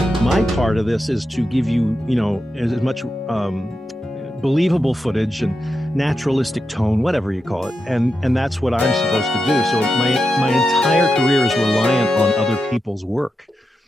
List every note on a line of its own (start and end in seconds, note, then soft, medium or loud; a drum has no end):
0.00 0.27 A#1 medium
0.00 0.60 D#2 medium
0.00 0.27 D#3 medium
0.00 0.60 D#3 medium
0.00 0.31 F#3 medium
0.00 0.59 F#3 medium
0.00 0.65 F#3 medium
0.00 0.31 D#4 medium
0.00 0.65 F4 medium
0.00 0.60 A#4 medium
0.00 0.29 A#4 medium
0.00 0.27 D#5 medium
0.00 0.61 D#5 medium
0.00 0.60 F5 medium
0.00 0.28 F#5 medium
0.14 mid tom medium
0.29 0.62 A#1 medium
0.29 0.65 F4 soft
0.29 0.65 F#4 medium
0.29 0.64 A#4 medium
0.29 0.61 C#5 medium
0.29 mid tom medium
0.33 0.66 D#4 soft
0.48 floor tom medium
0.65 2.68 D#2 medium
0.99 1.66 C#4 soft
1.33 2.68 D#3 soft
1.33 2.00 F#4 soft
1.66 2.33 C#4 soft
1.99 2.67 A#2 soft
1.99 2.64 G#4 soft
2.33 2.69 C#4 soft
2.67 3.36 C#3 medium
2.67 3.34 F#3 soft
2.67 4.72 G#3 soft
2.67 3.02 C#4 soft
2.67 3.36 F#4 medium
3.02 3.70 C#4 soft
3.35 4.67 F#3 soft
3.35 4.03 F#4 soft
3.70 4.37 C#4 soft
4.02 4.67 C#3 medium
4.02 4.71 F4 soft
4.38 4.68 C#4 soft
4.71 6.75 D#2 medium
5.06 5.72 C#4 soft
5.39 6.75 D#3 soft
5.39 6.07 F#4 soft
5.73 6.41 C#4 soft
6.08 6.76 A#2 medium
6.08 6.72 G#4 medium
6.43 6.72 C#4 soft
6.76 7.78 F2 medium
7.10 7.44 G#4 soft
7.44 8.75 F3 soft
7.44 7.62 F4 soft
7.62 8.80 G#4 soft
7.78 8.12 G#2 soft
8.12 8.46 F#2 soft
8.47 8.80 F2 medium
8.79 9.13 D#3 medium
8.79 10.80 D#3 medium
8.79 9.13 F#3 medium
8.79 10.80 A#3 medium
8.79 10.80 C#4 medium
8.79 9.13 C#4 medium
8.79 12.77 F#4 medium
8.79 9.14 F#4 loud
8.79 9.12 A#4 loud
8.79 9.16 D#5 medium
9.13 9.47 C#4 soft
9.13 9.47 F#4 medium
9.13 9.47 A#4 medium
9.13 9.50 F#5 medium
9.46 9.80 F#3 medium
9.46 9.81 C#4 medium
9.46 9.81 F#4 medium
9.46 9.80 A#4 medium
9.46 9.81 G#5 medium
9.82 10.16 D#3 medium
9.82 10.13 F#3 medium
9.82 10.14 C#4 medium
9.82 10.15 F#4 medium
9.82 10.15 A#4 medium
9.82 10.18 F#5 medium
10.14 10.48 F#3 medium
10.14 10.48 C#4 medium
10.14 10.49 F#4 medium
10.14 10.47 A#4 medium
10.14 10.49 G#5 loud
10.48 10.82 C#4 soft
10.48 10.82 F#4 medium
10.48 10.82 A#4 medium
10.48 10.84 A#5 loud
10.82 11.16 C#3 medium
10.82 12.77 C#3 medium
10.82 11.16 F#3 medium
10.82 12.77 C#4 medium
10.82 11.16 C#4 medium
10.82 11.16 F#4 medium
10.82 12.77 G#4 medium
10.82 11.14 G#4 medium
10.82 11.17 G#5 medium
11.15 11.49 C#4 soft
11.15 11.50 F#4 medium
11.15 11.49 G#4 medium
11.15 11.52 F#5 loud
11.49 11.83 F#3 medium
11.49 11.83 C#4 medium
11.49 11.83 F#4 medium
11.49 11.83 G#4 medium
11.49 11.86 D#5 medium
11.84 12.18 C#3 medium
11.84 12.16 F#3 medium
11.84 12.18 C#4 medium
11.84 12.17 F#4 medium
11.84 12.17 G#4 medium
11.84 12.60 C#5 loud
12.17 12.51 F#3 medium
12.17 12.52 C#4 medium
12.17 12.51 F#4 medium
12.17 12.50 G#4 medium
12.51 12.77 C#4 soft
12.51 12.77 F#4 soft
12.51 12.77 G#4 medium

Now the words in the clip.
My part of this is to give you you know as, as much um, believable footage and naturalistic tone, whatever you call it, and and that's what I'm supposed to do. So my my entire career is reliant on other people's work.